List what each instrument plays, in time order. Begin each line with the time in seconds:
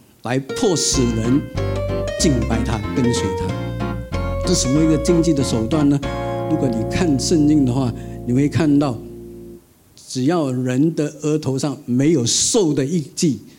0.49 steel-string acoustic guitar A#4
0.92 upright bass A#1, steel-string acoustic guitar F3 G#3 C#4 F4 A#4 C5
1.24 steel-string acoustic guitar F3 G#3 C#4 F4 A#4
1.55 upright bass G1, steel-string acoustic guitar D3 F3 B3 D4 G4 C#5
1.76 steel-string acoustic guitar D5
1.88 steel-string acoustic guitar D3 F3 B3 D4 G4
2.07 steel-string acoustic guitar D#5
2.19 upright bass C2, steel-string acoustic guitar C3 F#3 A#3 D#4 A#4
2.42 steel-string acoustic guitar C5
2.51 steel-string acoustic guitar C3 F#3 A#3 D#4 A#4
2.73 steel-string acoustic guitar A4
2.83 upright bass F2, steel-string acoustic guitar F3 C4 D#4 A4
2.96 steel-string acoustic guitar A4
3.04 steel-string acoustic guitar A#4
3.15 steel-string acoustic guitar F3 C4 D#4 A4
3.47 upright bass A#1, steel-string acoustic guitar F3 G#3 C#4 F4 A#4 C5
3.80 steel-string acoustic guitar F3 G#3 C#4 F4 A#4
4.11 upright bass F1, steel-string acoustic guitar F3 G#3 C#4 F4 A#4 C#5
4.43 steel-string acoustic guitar F3 G#3 C#4 F4 A#4
4.64 steel-string acoustic guitar C#5
4.74 upright bass A#1, steel-string acoustic guitar F3 G#3 C#4 F4 A#4
5.07 steel-string acoustic guitar F3 G#3 C#4 F4 A#4
5.38 upright bass F1, steel-string acoustic guitar F3 G#3 C#4 F4 A#4
5.71 steel-string acoustic guitar F3 G#3 C#4 F4 A#4
6.02 upright bass A#1, steel-string acoustic guitar A#2 F3 G#3 C#4 F4 A#4 C#5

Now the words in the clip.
来迫使人敬拜他、跟随他。这什么一个经济的手段呢？如果你看圣经的话，你会看到，只要人的额头上没有兽的印记，